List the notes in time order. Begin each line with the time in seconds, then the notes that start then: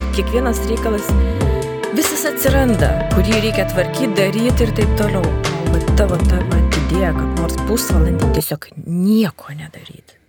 Already playing: C2 C3 A#3 E4 G4 A4 C5 D5
0.13 C5, closed hi-hat
0.35 G4
0.56 C5, closed hi-hat
0.77 C5, closed hi-hat
0.98 A#4, closed hi-hat
1.09 C2, kick, closed hi-hat
1.30 G2
1.41 C3 A4, kick, closed hi-hat
1.62 closed hi-hat
1.83 G4, cross-stick, closed hi-hat
2.05 snare, clap
2.15 cross-stick
2.26 A#4, closed hi-hat
2.47 D1 D3 F3 D4 D5, kick, closed hi-hat
2.68 E5, closed hi-hat
2.74 closed hi-hat
2.79 F1, kick, closed hi-hat
2.84 closed hi-hat
2.90 D3
3.00 cross-stick
3.11 D1 A3 D5, kick, closed hi-hat
3.32 D3 E5, snare, clap, closed hi-hat
3.54 D4 D5, closed hi-hat
3.75 D3 A4
3.96 E4 D5, closed hi-hat
4.17 D3 D5, closed hi-hat
4.39 C5, closed hi-hat
4.49 D1, kick, closed hi-hat
4.60 D3
4.81 D1 A3 A4, kick, closed hi-hat
5.03 D3, closed hi-hat
5.24 D1 D4 G4, kick, cross-stick, closed hi-hat
5.45 D3, snare, clap
5.66 F1 E4 A4, kick, closed hi-hat
5.74 closed hi-hat
5.81 closed hi-hat
5.88 C2 C3 A#3 C5, kick, closed hi-hat
6.09 E3 D5, closed hi-hat
6.14 closed hi-hat
6.20 C2, kick, closed hi-hat
6.25 closed hi-hat
6.30 C3
6.41 C3, cross-stick
6.51 C2 A#3 C5, kick, closed hi-hat
6.73 C3 D5, snare, clap, closed hi-hat
6.94 C4 C5, closed hi-hat
7.15 C3 G4
7.37 E4 C5, closed hi-hat
7.58 C3 C5, closed hi-hat
7.79 A#4, closed hi-hat
7.90 C2, kick, closed hi-hat
8.00 C3
8.11 G2
8.22 C3 A#3 A4, kick, closed hi-hat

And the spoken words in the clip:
kiekvienas reikalas, visas atsiranda, kurį reikia tvarkyti, daryti ir taip toliau. O va tavo, tavo idėja, kad nors pusvalandį tiesiog nieko nedaryti.